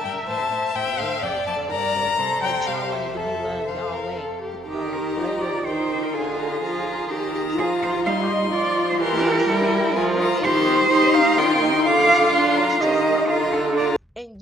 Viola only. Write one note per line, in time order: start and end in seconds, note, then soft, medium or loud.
0.00 1.24 E5 soft
1.23 1.71 D5 medium
1.71 2.20 A#4 medium
2.18 3.16 C5 soft
3.17 4.40 A4 soft
4.67 5.18 D#3 medium
5.17 5.64 F3 medium
5.65 6.13 D#3 medium
6.14 6.61 D3 medium
6.62 7.09 F3 medium
7.10 7.59 D#3 medium
7.58 8.08 F3 medium
8.06 8.52 G3 medium
8.52 9.02 F3 medium
9.00 9.47 E3 medium
9.48 9.95 G3 medium
9.95 10.42 F3 medium
10.43 10.89 D#3 medium
10.90 11.39 D#4 medium
11.38 11.85 D#3 medium
11.86 12.32 D3 medium
12.33 12.80 D4 medium
12.81 13.28 D#3 medium
13.29 13.96 D3 medium